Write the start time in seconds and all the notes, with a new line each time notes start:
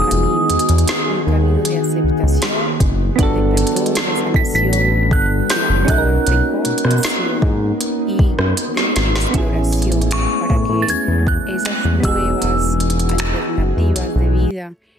Already playing: D#3 B3 D#4 F#4 G#4 D#6
0.11 E1, closed hi-hat
0.50 E2, closed hi-hat
0.59 closed hi-hat
0.69 E2, closed hi-hat
0.78 closed hi-hat
0.88 snare, closed hi-hat
1.27 D#2
1.65 closed hi-hat
2.03 C#2
2.23 C#2
2.42 snare, closed hi-hat
2.80 F#1, kick, closed hi-hat
3.16 G1 G3 B3 D4 A4 B4, kick, closed hi-hat
3.20 F#4 A4
3.57 closed hi-hat
3.67 closed hi-hat
3.76 closed hi-hat
3.86 closed hi-hat
3.95 snare, closed hi-hat
4.34 A1 B6, kick
4.53 A1 B6
4.73 closed hi-hat
5.11 G1 F#6, kick
5.50 G6, snare, closed hi-hat
5.69 F#1
5.85 B1 A#3 B3 C#4 D#4, kick, closed hi-hat
5.89 F#4 A4 F#6
5.98 A#4
6.27 B1, closed hi-hat
6.65 B2, closed hi-hat
6.78 closed hi-hat
6.84 B2, cross-stick
6.91 closed hi-hat
7.03 snare, closed hi-hat
7.42 G#2, kick
7.81 closed hi-hat
8.19 F#2, kick
8.38 F#2, cross-stick
8.57 closed hi-hat
8.77 snare
8.96 G#1, snare, closed hi-hat
9.16 snare
9.31 A1 G#3 A3 B3 C#4, kick, closed hi-hat
9.35 E4 G#4
9.72 closed hi-hat
9.82 closed hi-hat
9.92 closed hi-hat
10.01 closed hi-hat
10.11 C#6, finger snap, closed hi-hat
10.50 A2, kick
10.69 A2
10.82 A6
10.88 E2 G#6, closed hi-hat
11.07 E2
11.27 F#6, kick
11.65 finger snap, closed hi-hat
11.84 E2
12.00 E1 E3 B3 D#4 F#4 G#4, kick, closed hi-hat
12.05 F#4 G#4 E6
12.42 E1, closed hi-hat
12.80 closed hi-hat
12.90 closed hi-hat
12.99 closed hi-hat
13.09 closed hi-hat
13.18 finger snap, closed hi-hat
13.57 F#1
13.77 E2
13.96 B1, closed hi-hat
14.15 B1